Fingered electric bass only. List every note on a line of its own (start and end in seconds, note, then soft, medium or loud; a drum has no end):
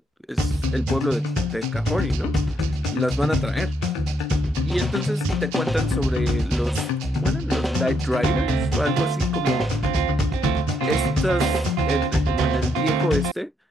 0.38 0.60 D2 medium
0.63 0.97 D2 medium
1.11 1.34 D3 medium
1.74 1.96 A1 medium
2.10 2.22 D2 medium
2.24 2.46 D2 medium
2.59 2.82 D2 medium
3.10 3.21 C2 medium
3.23 3.45 D3 medium
3.48 3.60 C2 medium
3.60 3.82 D2 medium
3.98 4.19 D2 medium
4.32 4.54 D2 medium
4.56 4.90 D2 medium
5.06 5.28 D3 medium
5.68 5.90 A1 medium
6.03 6.15 D2 medium
6.19 6.40 D2 medium
6.51 6.74 D2 medium
7.04 7.14 C2 medium
7.16 7.37 D3 medium
7.41 7.51 C2 medium
7.51 7.73 D2 medium
7.88 8.10 D2 medium
8.23 8.46 D2 medium
8.48 8.82 D2 medium
8.98 9.20 D3 medium
9.59 9.82 A1 medium
9.95 10.07 D2 medium
10.08 10.30 D2 medium
10.43 10.66 D2 medium
10.93 11.05 C2 medium
11.05 11.28 D3 medium
11.30 11.42 C2 medium
11.42 11.64 D2 medium
11.79 12.01 D2 medium
12.14 12.37 D2 medium
12.39 12.73 D2 medium
12.76 muted fingered electric bass stroke soft
12.88 13.11 D3 medium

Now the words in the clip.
es el pueblo de, de Cahori, ¿no? Las van a traer. Y entonces te cuentan sobre los, bueno, los Light Riders o algo así como estas, eh, como en el viejo este,